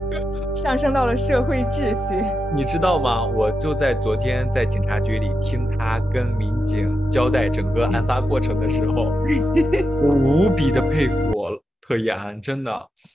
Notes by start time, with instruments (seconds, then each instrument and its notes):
Already playing: synth drone G1 G2, kettle gongs C3, ambient pad G4 D5 G5, synth texture A#4
4.93 ambient pad D#4
6.84 ambient pad A#4
8.49 ambient pad F5
10.63 kettle gongs C#4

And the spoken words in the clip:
上升到了社会秩序。你知道吗？我就在昨天在警察局里听他跟民警交代整个案发过程的时候，我无比的佩服特一安，真的，